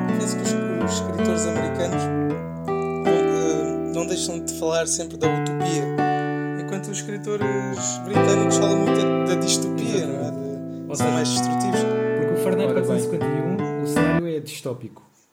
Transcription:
steel-string acoustic guitar
Already playing: B2 F#3 D4
0.08 A3
0.45 A3
0.81 F#2
1.18 A3
1.55 C3
1.92 D3
2.30 E2
2.68 G4
3.05 D4 E4 G4
5.23 D3
5.60 F#4
5.98 D4 F#4
7.41 C3
7.77 B2
8.13 A2 E3 C4 E4 G4
8.50 G4
8.86 C4 E4 G4
11.00 B2
11.36 F#4
11.73 A3 D4 A4
13.21 C3
13.59 D3
13.96 E2 E3 D4

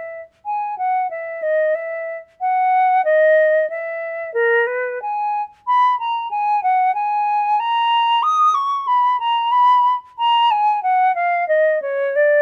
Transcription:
flute
Already playing: E5
0.46 G#5
0.78 F#5
1.10 E5
1.42 D#5
1.75 E5
2.41 F#5
3.05 D#5
3.70 E5
4.34 A#4
4.67 B4
5.02 G#5
5.67 B5
5.99 A#5
6.31 G#5
6.63 F#5
6.95 G#5
7.60 A#5
8.23 D#6
8.54 C#6
8.87 B5
9.20 A#5
9.52 B5
10.18 A#5
10.51 G#5
10.83 F#5
11.15 F5
11.48 D#5
11.82 C#5
12.16 D5

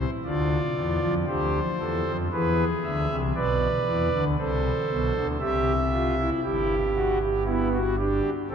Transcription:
pipe organ
Already playing: C5
0.25 D2 D3 F4 D5
0.76 E2 E3
1.02 F2 F3
1.27 D2 D3 G4 C5
1.79 E2 E3 A4
2.06 F2 F3
2.32 E2 E3 G#4 B4
2.84 D2 D3 E5
3.10 C2 C3
3.35 B1 B2 B4 D5
3.86 E2 E3
4.14 D2 D3
4.39 C2 C3 A4 C5
4.91 B1 B2
5.15 D2 D3
5.41 C2 C3 G4 E5
5.92 F4
6.18 E4
6.43 G1 G2 E4 G4
6.96 F#4
7.21 G4
7.45 B3 E4
7.73 F#4
7.97 D4 G4
8.50 A1 A2 C4 A4

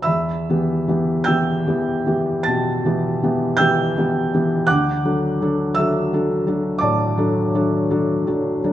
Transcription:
felt piano
0.02 E5 B5 E6
0.07 E2
0.49 E3 B3 G4
0.88 E3 B3 G4
1.24 E3 G4 G5 E6 G6
1.28 B3
1.67 E3 B3 G4
2.07 E3 B3 G4
2.43 A5 A6
2.47 B2
2.85 E3 B3 G4
3.23 E3 B3 G4
3.57 E3 B3 G4 G5 E6 G6
3.97 E3 B3 G4
4.34 E3 B3 G4
4.67 D2 F#5 D6 F#6
5.05 F#3 D4 A4
5.41 F#3 D4 A4
5.75 F#3 E5 E6
5.79 D4 A4
6.13 F#3 D4 A4
6.47 F#3 D4 A4
6.79 D5 A5 D6
6.83 A2
7.17 F#3 D4 A4
7.55 F#3 D4 A4
7.90 F#3 D4 A4
8.27 F#3 D4 A4
8.64 F#3 D4 A4

